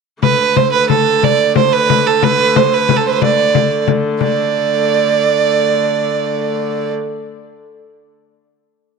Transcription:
0.23 D3 A3 B4, frame drum
0.40 frame drum
0.56 C5, frame drum
0.72 B4
0.89 A4, frame drum
1.23 D5, frame drum
1.40 frame drum
1.56 C5, frame drum
1.73 B4
1.90 frame drum
2.07 A4
2.23 B4, frame drum
2.40 frame drum
2.56 C5, frame drum
2.74 B4
2.89 frame drum
2.97 A4
3.06 B4 C5
3.14 C5
3.22 D5, frame drum
3.55 frame drum
3.71 frame drum
3.88 frame drum
4.05 frame drum
4.21 D3 A3 D5, frame drum

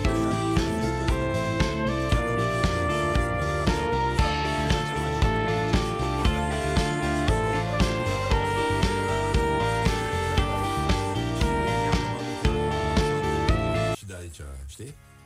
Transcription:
0.04 A1 A2 E3 A3 C4 E4 G4 A4, kick, closed hi-hat
0.30 A1 A3 C4 E4 G4, open hi-hat
0.56 E2 A2 E3 A3 C4 E4 G4 A4, kick, snare, closed hi-hat
0.82 C2 A3 C4 E4 F4 A4, open hi-hat
1.08 C2 E3 A3 C4 E4 G4 A4 C5, kick, closed hi-hat
1.33 A1 A3 C4 E4 C5, open hi-hat
1.60 D2 A2 E3 A3 C4 E4 A4, kick, snare, closed hi-hat
1.85 C2 A3 C4 E4 A4 C5 D5, open hi-hat
2.10 A#1 A#2 D3 F3 A#3 D4 F4 A#4, kick, closed hi-hat
2.37 A#1 F3 A#3 D4 E4 F4 G4, open hi-hat
2.63 F2 A#2 D3 F3 A#3 D4 F4 G4 A#4, kick, snare, closed hi-hat
2.88 D2 F3 A#3 D4 F4 A4 A#4 E5, open hi-hat
3.14 A#1 D3 F3 A#3 D4 F4 G4 A#4 F5, kick, closed hi-hat
3.18 F4
3.40 D2 A#3 D4 F4 A#4, open hi-hat
3.44 F3
3.66 A#2 D3 F3 A#3 D4 F4 A4 A#4 A5, kick, snare, closed hi-hat
3.92 C2 A#3 D4 F4 G4 A#4 A#5, open hi-hat
3.96 F3
4.18 D2 D3 F3 A3 D4 F4 A4, kick, crash
4.44 F3 A3 D4 E4 F4 G4 A4, open hi-hat
4.58 D2
4.70 D3 F3 A3 D4 F4 A4, kick, snare, ride
4.95 D2 F3 A3 D4 E4 F4 G4 A4, open hi-hat
5.22 A1 D3 F3 A3 D4 F4 A4, kick, hi-hat pedal, ride
5.47 A1 F3 A3 D4 F4 A4, open hi-hat
5.73 D3 F3 A3 D4 F4 G4 A4, kick, snare, hi-hat pedal, ride
5.99 C2 F3 A3 D4 F4 A4, open hi-hat
6.24 D2 D3 F3 A3 D4 F4 A4, kick, hi-hat pedal, ride
6.50 F3 A3 D4 E4 F4 G4 A4, open hi-hat
6.64 D2
6.76 D3 F3 A3 D4 F4 A4, kick, snare, ride
7.01 D2 F3 A3 D4 E4 F4 G4, open hi-hat
7.27 A1 D3 F3 A3 D4 F4 A4 C5, kick, hi-hat pedal, ride
7.53 A1 F3 A3 D4 F4 C5, open hi-hat
7.73 D5
7.78 D3 F3 A3 D4 F4 G4 C5, kick, snare, hi-hat pedal, ride
8.04 G1 G3 A#3 D4 G4 A#4, open hi-hat
8.30 G2 D3 G3 A#3 D4 A4 A#4, kick, hi-hat pedal, ride
8.56 G3 A#3 D4 E4 G4 A#4, open hi-hat
8.70 G1
8.82 G2 D3 G3 A#3 D4 G4 A4 A#4, kick, snare, hi-hat pedal, ride
9.08 G1 G3 A#3 D4 E4 G4 A#4, open hi-hat
9.33 D2 G2 D3 G3 A#3 D4 G4 A#4, kick, hi-hat pedal, ride
9.59 A1 G3 A#3 D4 F4 G4 A#4, open hi-hat
9.85 D3 G3 A#3 D4 G4 A4 A#4, kick, snare, hi-hat pedal, ride
10.11 F1 G3 A#3 D4 G4 A#4, open hi-hat
10.37 G1 G2 D3 G3 A#3 D4 G4 A4 A#4, kick, hi-hat pedal, ride
10.63 G3 A#3 D4 E4 G4 A#4, open hi-hat
10.77 D2
10.89 G2 D3 G3 A#3 D4 G4 A4 A#4, kick, snare, hi-hat pedal, ride
11.15 A#1 G3 A#3 D4 E4 G4 A#4, open hi-hat
11.41 D2 G2 D3 G3 A#3 D4 G4 A#4, kick, hi-hat pedal, ride
11.67 A1 G3 A#3 D4 F4 G4 A#4, open hi-hat
11.92 D3 G3 A#3 D4 G4 A#4, kick, snare, hi-hat pedal, ride
11.96 D4
12.19 G3 A#3 D4 G4 A#4, open hi-hat
12.45 D2 D3 F3 A3 D4 F4 A4, kick, hi-hat pedal, ride
12.71 F3 A3 D4 E4 F4 G4 A4, open hi-hat
12.83 D2
12.96 D3 F3 A3 D4 F4 A4, kick, snare, ride
13.22 D2 F3 A3 D4 E4 F4 G4, open hi-hat
13.48 A1 D3 F3 A3 D4 F4 A4 E5, kick, hi-hat pedal, ride
13.73 A1 F3 A3 D4 F4 A4, open hi-hat

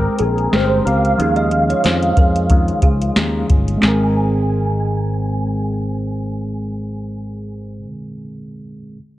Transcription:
Already playing: G#3 C4 G4 A#4 G5
0.19 A#1 C4 G#4 A#4, closed hi-hat
0.38 closed hi-hat
0.52 G1 G#3 C4 G4 A#4 C5, snare, closed hi-hat
0.85 C#2 G#3 C4 G4 A#4 C5 F5, closed hi-hat
1.05 closed hi-hat
1.17 D#2 D#3 F3 G#3 C#4 D#4 F4, closed hi-hat
1.22 G#4
1.36 D#5, closed hi-hat
1.51 G#3 C#4 F4, closed hi-hat
1.70 C#5, closed hi-hat
1.83 F2 D#3 G#3 C#4 F4 C5, snare, closed hi-hat
2.03 closed hi-hat
2.16 F2 G#3 C#4 F4 A#4, kick, closed hi-hat
2.36 closed hi-hat
2.50 D#3 G#3 C#4 F4, kick, closed hi-hat
2.68 closed hi-hat
2.82 C#2 G#3 C#4 F4 G#4, kick, closed hi-hat
3.02 closed hi-hat
3.16 D#2 D#3 G#3 C#4 F4, snare, closed hi-hat
3.49 G1 G#3 C#4 F4, kick, closed hi-hat
3.68 closed hi-hat
3.77 G#3 C4
3.82 G#1 C4 G#4 G#5, snare, clap
3.87 A#4

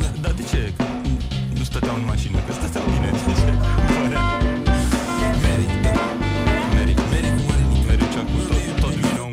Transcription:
0.01 C2, kick, closed hi-hat
0.15 closed hi-hat
0.27 kick, closed hi-hat
0.42 snare, closed hi-hat
0.52 E2, kick, closed hi-hat
0.67 closed hi-hat
0.80 snare
1.05 C2, closed hi-hat
1.20 B1, closed hi-hat
1.31 C2, closed hi-hat
1.56 closed hi-hat
1.71 A#1, closed hi-hat
1.83 snare
1.97 muted upright bass stroke, closed hi-hat
2.09 C2, kick, closed hi-hat
2.23 closed hi-hat
2.34 kick, snare
2.50 snare
2.61 E2
2.76 snare
2.87 C2, snare
3.01 D2
3.13 snare
3.26 E2, snare
3.37 G1 F3 A3 B3 D4 F4 A4 D5, kick, closed hi-hat
3.53 muted clean electric guitar stroke, closed hi-hat
3.63 F4, muted clean electric guitar stroke, closed hi-hat
3.78 F1 B3 F4 G4 A4 D5, kick, closed hi-hat
3.88 B3 D4 F4 A4 D5, snare, clap
4.04 muted upright bass stroke, closed hi-hat
4.15 G1 F4, muted clean electric guitar stroke, open hi-hat
4.30 B3 F4 A4 D5, closed hi-hat
4.41 B3 F4 A4 D5, kick, closed hi-hat
4.55 muted clean electric guitar stroke, closed hi-hat
4.66 B1 B3 F4 G4 A4 D5, kick, closed hi-hat
4.81 muted clean electric guitar stroke, closed hi-hat
4.92 snare, clap
5.07 F4, muted clean electric guitar stroke, closed hi-hat
5.18 G1 B3 F4 A4 E5, closed hi-hat
5.32 F#1, muted clean electric guitar stroke, closed hi-hat
5.44 G1 B3 E4 F4 A4 D5, kick, closed hi-hat
5.59 muted clean electric guitar stroke
5.68 D4, muted clean electric guitar stroke, closed hi-hat
5.84 F1 B3 D4 F4 A4 E5, kick, closed hi-hat
5.95 B3 F4 A4 D5, snare, clap
6.09 closed hi-hat
6.20 G1 D4, muted clean electric guitar stroke, open hi-hat
6.35 B3 F4 A4 D5, closed hi-hat
6.45 B3 D4 F4 A4 E5, kick, closed hi-hat
6.60 muted clean electric guitar stroke, snare, closed hi-hat
6.71 B1 B3 F4 A4 D5, kick, closed hi-hat
6.86 muted clean electric guitar stroke, closed hi-hat
6.97 muted clean electric guitar stroke, snare, clap
7.12 kick, closed hi-hat
7.23 G1 B3 F4 A4 D5, closed hi-hat
7.37 B1, muted clean electric guitar stroke, closed hi-hat
7.49 C2 E3 G3 A#3 D4, kick, closed hi-hat
7.64 closed hi-hat
7.75 closed hi-hat
7.90 A#1, kick, closed hi-hat
8.01 snare, clap
8.15 muted upright bass stroke, closed hi-hat
8.26 C2, open hi-hat
8.41 closed hi-hat
8.52 kick, closed hi-hat
8.67 snare, closed hi-hat
8.77 E2, kick, closed hi-hat
8.92 closed hi-hat
9.04 snare, clap

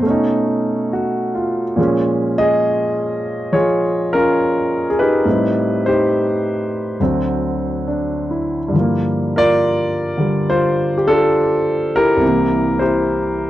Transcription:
0.00 B2 A3
0.06 C#4 D#4
0.93 F#4
1.35 F4
1.76 A#2 F3 G#3
1.81 C#4
2.38 G#4 D#5
3.52 F3 F4 G#4 C#5
4.13 C#4 F4 A#4
4.90 G#4
4.99 D#4 G4 B4
5.25 A2 G3 C4
5.30 D#4
5.86 D#4 G4 C5
7.00 D2 D3 F#3 C4
7.88 D4
8.31 E4
8.68 G2
8.73 D3 F3
8.80 A#3
9.36 F4 A#4 D5
10.17 D3 G3
10.50 F4 C5
10.98 G4
11.08 D4 F4 A4
11.96 E4 G4 A#4
12.16 C2
12.21 C3 E3
12.28 A#3
12.79 E4 G4 C5

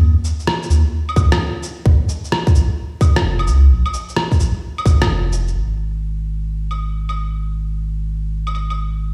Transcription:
0.01 D#2
0.24 shaker
0.40 shaker
0.47 cross-stick
0.63 shaker
0.70 D#2, shaker
1.09 claves
1.16 D#2, kick, claves, shaker
1.32 cross-stick, claves
1.63 shaker
1.85 A#1, kick
2.09 shaker
2.24 shaker
2.32 cross-stick
2.47 kick, shaker
2.55 A#1, shaker
3.01 kick, claves, shaker
3.16 cross-stick
3.24 F1
3.39 claves
3.47 C#2, shaker
3.70 A#1
3.86 claves
3.94 shaker
4.09 shaker
4.17 cross-stick
4.32 kick, shaker
4.39 A#1, shaker
4.78 claves
4.86 A#1, kick, claves, shaker
5.02 cross-stick, claves
5.09 F1
5.33 shaker
5.48 shaker
5.55 G#1
6.71 claves
7.09 claves
8.47 claves
8.55 claves
8.70 claves

